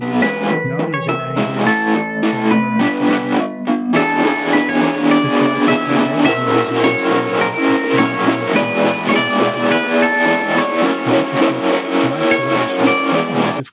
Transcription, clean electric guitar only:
0.00 0.19 B4 medium
0.22 0.96 B4 medium
0.94 1.08 C#5 medium
1.09 1.62 E5 loud
1.67 2.49 A4 medium
2.51 3.34 B4 medium
3.96 4.53 A4 medium
4.53 4.68 B4 medium
4.69 5.11 C#5 medium
5.11 5.68 D5 medium
5.68 6.22 E5 loud
6.25 6.84 E5 loud
6.84 7.43 C#5 medium
7.41 7.95 A#4 medium
7.98 8.56 C#5 medium
8.56 9.03 B4 medium
9.09 9.15 C#5 medium
9.16 9.68 D5 medium
9.72 10.01 B4 medium
10.02 10.60 A4 medium
10.59 12.30 C#5 loud
12.31 12.87 C#5 medium
12.87 13.60 D5 medium

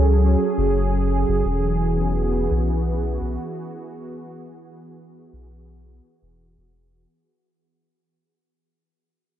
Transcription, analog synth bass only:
0.00 0.36 C#2 medium
0.58 1.25 F#1 medium
1.28 1.43 F#1 medium
1.45 2.47 E1 medium
2.51 3.18 B1 medium
3.21 3.38 B1 medium
5.33 6.00 B1 medium
6.22 6.57 E1 medium
6.57 7.06 E1 medium

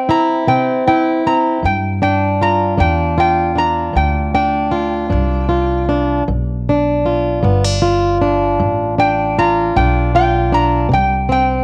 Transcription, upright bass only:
1.64 2.77 G2 medium
2.80 3.92 E2 medium
3.96 5.08 D2 medium
5.12 6.25 C2 medium
6.28 7.40 B1 medium
7.44 8.56 G1 medium
8.60 9.72 A1 medium
9.76 10.88 B1 medium
10.92 11.64 C2 medium

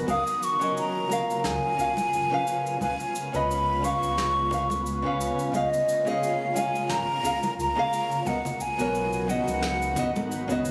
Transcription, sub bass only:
0.08 0.22 F#1 loud
1.45 1.58 C#2 medium
2.13 2.26 F#1 medium
3.34 3.93 C#2 loud
4.02 5.30 C#2 medium
5.54 5.67 C#2 loud
6.90 7.03 G#1 medium
7.58 7.72 C#2 medium
8.79 9.39 B1 loud
9.48 9.96 C#2 medium
9.97 10.71 G#1 medium

